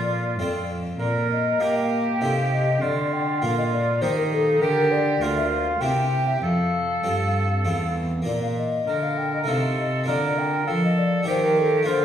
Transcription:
0.00 0.35 A#2 soft
0.00 0.40 A#2 soft
0.00 0.21 A#3 soft
0.00 0.22 F4 soft
0.00 0.66 F4 medium
0.00 0.22 A#4 soft
0.00 0.70 D5 medium
0.38 0.99 F2 soft
0.38 0.96 F2 soft
0.38 0.96 C4 soft
0.38 0.96 F4 soft
0.38 0.97 A4 soft
0.99 1.56 A#2 medium
0.99 1.57 A#2 soft
0.99 1.63 A#4 medium
0.99 1.28 D5 medium
1.31 1.78 D#5 medium
1.60 2.04 A#3 soft
1.60 2.22 A#3 soft
1.60 2.04 F4 soft
1.60 2.83 G4 medium
1.60 2.04 A#4 soft
1.76 1.90 F5 medium
1.91 2.23 G5 medium
2.21 2.82 C3 soft
2.21 2.78 C3 soft
2.21 2.78 D#4 soft
2.21 2.78 F4 soft
2.21 2.79 A4 soft
2.21 2.51 F5 medium
2.52 2.85 D#5 medium
2.82 3.38 D3 soft
2.82 3.45 D3 medium
2.82 4.02 F4 medium
2.82 3.15 D5 medium
3.13 3.45 G5 medium
3.42 3.98 A#2 soft
3.42 4.04 A#2 medium
3.42 3.85 A#3 soft
3.42 3.85 F4 soft
3.42 3.86 A#4 soft
3.42 3.57 F5 medium
3.58 3.64 D#5 medium
3.72 4.03 D5 medium
4.01 4.58 D#3 medium
4.01 4.62 D#3 medium
4.01 4.58 A#3 soft
4.01 4.61 D#4 medium
4.01 4.58 G4 soft
4.01 4.59 A#4 soft
4.01 4.17 C5 medium
4.18 4.24 A#4 medium
4.32 4.63 A4 medium
4.61 5.17 D3 medium
4.61 5.20 D3 medium
4.61 5.24 G4 medium
4.61 4.93 A#4 medium
4.92 5.36 D5 medium
5.21 5.77 D2 soft
5.21 5.80 D2 medium
5.21 5.64 A#3 soft
5.21 5.65 F4 soft
5.21 5.83 F4 medium
5.21 5.65 A#4 soft
5.37 5.50 E5 medium
5.50 5.82 F5 medium
5.80 6.41 C3 soft
5.80 6.38 C3 soft
5.80 6.38 C4 soft
5.80 6.39 E4 soft
5.80 6.42 G4 medium
5.80 6.39 A#4 soft
5.80 6.29 G5 medium
6.27 6.41 E5 medium
6.42 7.02 F2 soft
6.42 7.00 F2 soft
6.42 7.93 A4 soft
6.42 7.93 F5 medium
7.03 7.61 G2 soft
7.03 7.67 G2 soft
7.03 7.48 C4 soft
7.03 7.48 F4 soft
7.03 7.48 A4 soft
7.65 8.23 E2 soft
7.65 8.27 E2 soft
7.65 8.09 C4 soft
7.65 8.10 F4 soft
7.65 8.10 A4 soft
8.22 9.42 A#3 soft
8.22 9.43 F4 soft
8.22 9.43 A#4 soft
8.26 8.83 A#2 soft
8.26 8.84 A#2 medium
8.26 8.41 D5 medium
8.42 8.48 F5 medium
8.58 9.05 D#5 medium
8.87 9.44 D3 soft
8.87 9.47 D3 medium
8.87 9.49 A#4 medium
9.03 9.19 F5 medium
9.18 9.33 G5 medium
9.34 9.48 D#5 medium
9.44 10.04 A3 soft
9.44 10.05 D#4 soft
9.44 10.05 F4 soft
9.44 10.07 A4 medium
9.48 10.10 C3 medium
9.48 10.04 C3 soft
9.48 9.56 F5 medium
9.79 10.10 D#5 medium
10.04 11.22 A#3 soft
10.04 11.23 D4 soft
10.04 11.23 F4 soft
10.04 10.66 A#4 medium
10.08 10.67 D3 medium
10.08 10.64 D3 soft
10.08 10.40 D5 medium
10.39 10.69 G5 medium
10.67 11.24 F3 soft
10.67 11.26 F3 medium
10.67 11.26 A4 medium
10.67 10.83 F5 medium
10.84 11.00 D#5 medium
10.98 11.28 D5 medium
11.23 11.81 A#3 soft
11.23 11.84 G4 soft
11.23 11.84 A#4 soft
11.27 11.83 D#3 soft
11.27 11.89 D#3 medium
11.27 11.88 G4 medium
11.27 11.45 C5 medium
11.44 11.60 A#4 medium
11.59 11.88 A4 medium
11.83 12.05 A#3 soft
11.83 12.05 F4 soft
11.83 12.05 F4 medium
11.83 12.05 A#4 soft
11.87 12.05 D3 soft
11.87 12.05 D3 medium
11.87 12.05 C5 medium

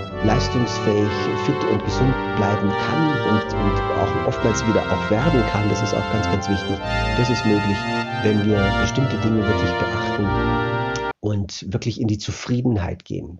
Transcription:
0.10 0.46 F#1 medium
0.10 0.46 F#2 medium
0.10 0.92 F#4 medium
0.10 0.92 A4 medium
0.10 0.92 D5 loud
0.52 0.88 A2 medium
0.94 1.30 G2 medium
0.94 1.75 F#4 medium
0.94 1.75 A4 medium
0.94 1.75 C5 loud
1.35 1.70 A2 medium
1.77 2.13 G1 medium
1.77 2.13 G2 medium
1.77 2.58 D4 medium
1.77 2.58 G4 medium
1.77 2.58 A#4 loud
2.18 2.54 A2 medium
2.60 2.95 A#2 medium
2.60 3.41 G4 medium
2.60 3.41 A#4 medium
2.60 3.42 D5 loud
3.02 3.38 A2 medium
3.44 3.80 G1 medium
3.44 3.80 G2 medium
3.44 4.25 E4 medium
3.44 4.25 G4 medium
3.44 4.25 C5 loud
3.86 4.22 E2 medium
4.27 4.63 C2 medium
4.27 5.09 A#4 medium
4.27 5.09 C5 medium
4.27 5.09 E5 loud
4.69 5.05 F2 medium
5.12 5.47 A1 medium
5.12 5.47 A2 medium
5.12 6.34 A4 medium
5.12 6.34 C5 medium
5.12 6.34 F5 loud
5.53 5.89 G2 medium
5.95 6.31 F2 medium
6.38 6.73 G2 medium
6.38 6.73 G5 loud
6.79 7.15 A1 medium
6.79 7.15 A2 medium
6.79 8.02 D#5 medium
6.79 8.02 F5 medium
6.79 8.02 A5 loud
7.21 7.57 C3 medium
7.63 7.99 A#2 medium
8.05 8.41 C3 medium
8.05 8.41 G5 loud
8.48 8.84 A#1 medium
8.48 8.84 A#2 medium
8.48 8.84 A#4 medium
8.48 8.84 D5 medium
8.48 8.84 F5 loud
8.91 9.27 G2 medium
8.91 9.27 E5 medium
9.33 9.69 F2 medium
9.33 10.15 F4 medium
9.33 10.16 A#4 medium
9.33 10.15 D5 loud
9.76 10.12 A2 medium
10.18 10.54 A#1 medium
10.18 10.54 A#2 medium
10.18 11.11 D4 medium
10.18 11.11 G4 medium
10.18 11.11 A#4 loud
10.60 10.97 C3 medium
11.03 11.11 A#2 medium

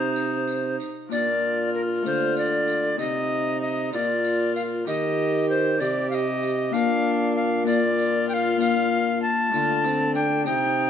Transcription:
0.00 0.77 C3 medium
0.00 1.14 C3 soft
0.00 0.88 D#4 medium
0.00 1.13 D#4 soft
0.00 0.76 C5 medium
0.16 tambourine soft
0.47 tambourine soft
0.80 tambourine medium
1.09 2.07 A#2 medium
1.09 2.08 A#2 soft
1.09 2.07 A#3 soft
1.09 3.01 D4 soft
1.09 2.02 F4 soft
1.09 2.96 F4 medium
1.09 1.70 D5 medium
1.09 tambourine medium
1.74 1.82 A#4 medium
2.02 2.98 D3 medium
2.02 3.02 D3 soft
2.02 3.00 A3 soft
2.02 3.01 F4 soft
2.02 tambourine soft
2.06 2.37 C5 medium
2.37 2.99 D5 medium
2.37 tambourine soft
2.68 tambourine soft
2.97 3.91 C3 medium
2.97 3.96 C3 soft
2.97 3.94 C4 soft
2.97 3.95 D#4 soft
2.97 3.95 D#4 medium
2.97 3.95 G4 soft
2.97 3.61 D#5 medium
2.97 tambourine medium
3.61 3.92 D#5 medium
3.91 4.85 A#2 medium
3.91 4.89 A#2 soft
3.91 4.88 F4 soft
3.91 4.89 F4 medium
3.91 4.85 A#4 soft
3.91 4.55 D5 medium
3.91 tambourine soft
4.24 tambourine soft
4.55 4.63 F5 medium
4.55 tambourine soft
4.85 5.82 D#3 medium
4.85 5.83 D#3 soft
4.85 5.77 D#4 soft
4.85 5.80 G4 medium
4.85 5.82 A#4 soft
4.85 5.48 D#5 medium
4.85 tambourine medium
5.50 5.81 C5 medium
5.78 6.76 C3 soft
5.78 6.73 C3 medium
5.78 6.75 D#4 soft
5.78 6.75 G4 medium
5.78 6.76 C5 soft
5.78 6.09 D5 medium
5.78 tambourine soft
6.10 6.15 F5 medium
6.10 tambourine soft
6.14 6.74 D#5 medium
6.43 tambourine soft
6.70 9.21 A#2 medium
6.70 9.56 A#2 soft
6.70 7.62 A#3 soft
6.70 7.63 D4 soft
6.70 7.69 D4 medium
6.70 7.65 F4 soft
6.70 7.35 F5 medium
6.70 tambourine medium
7.36 7.66 F5 medium
7.63 8.55 A#3 soft
7.63 8.57 D4 soft
7.63 8.58 F4 soft
7.63 8.28 D5 medium
7.63 tambourine soft
7.67 9.53 F4 medium
7.99 tambourine soft
8.29 8.35 G5 medium
8.29 tambourine soft
8.34 8.59 F5 medium
8.57 9.54 A#3 soft
8.57 9.50 D4 soft
8.57 9.51 F4 soft
8.57 9.21 F5 medium
8.57 tambourine medium
9.22 10.13 A5 loud
9.49 10.47 A3 soft
9.49 10.47 D4 soft
9.49 10.48 F4 soft
9.53 10.48 D3 medium
9.53 10.49 D3 medium
9.53 9.86 F4 medium
9.53 tambourine soft
9.84 10.17 C4 medium
9.84 tambourine soft
10.15 10.49 D4 medium
10.15 10.45 G5 medium
10.15 tambourine soft
10.43 10.89 C3 medium
10.43 10.89 C3 soft
10.43 10.89 C4 soft
10.43 10.89 D#4 soft
10.43 10.89 G5 medium
10.43 tambourine medium
10.47 10.89 D#4 medium

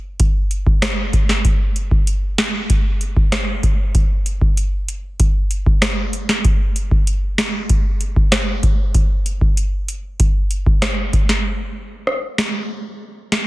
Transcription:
0.20 kick loud
0.20 closed hi-hat medium
0.51 closed hi-hat soft
0.67 kick loud
0.82 cross-stick medium
0.82 snare loud
0.82 closed hi-hat medium
1.13 kick medium
1.13 closed hi-hat medium
1.29 snare medium
1.45 kick loud
1.45 closed hi-hat medium
1.76 closed hi-hat medium
1.91 kick medium
2.07 closed hi-hat medium
2.38 snare loud
2.38 closed hi-hat medium
2.70 kick loud
2.70 closed hi-hat medium
3.01 closed hi-hat soft
3.17 kick loud
3.32 cross-stick medium
3.32 snare loud
3.32 closed hi-hat medium
3.63 kick medium
3.63 closed hi-hat medium
3.95 kick loud
3.95 closed hi-hat medium
4.26 closed hi-hat medium
4.41 kick medium
4.57 closed hi-hat medium
4.88 closed hi-hat medium
5.20 kick loud
5.20 closed hi-hat medium
5.51 closed hi-hat soft
5.66 kick loud
5.82 cross-stick medium
5.82 snare loud
5.82 closed hi-hat medium
6.13 closed hi-hat medium
6.29 snare medium
6.45 kick loud
6.45 closed hi-hat medium
6.76 closed hi-hat medium
6.91 kick medium
7.07 closed hi-hat medium
7.38 snare loud
7.38 closed hi-hat medium
7.69 kick loud
7.69 closed hi-hat medium
8.01 closed hi-hat soft
8.16 kick loud
8.32 cross-stick medium
8.32 snare loud
8.32 closed hi-hat medium
8.63 kick loud
8.63 closed hi-hat medium
8.95 kick loud
8.95 closed hi-hat medium
9.26 closed hi-hat medium
9.41 kick medium
9.57 closed hi-hat medium
9.88 closed hi-hat medium
10.20 kick loud
10.20 closed hi-hat medium
10.51 closed hi-hat soft
10.66 kick loud
10.82 cross-stick medium
10.82 snare loud
10.82 closed hi-hat medium
11.13 kick loud
11.13 closed hi-hat medium
11.29 snare medium
12.07 cross-stick medium
12.38 snare loud
13.32 snare medium

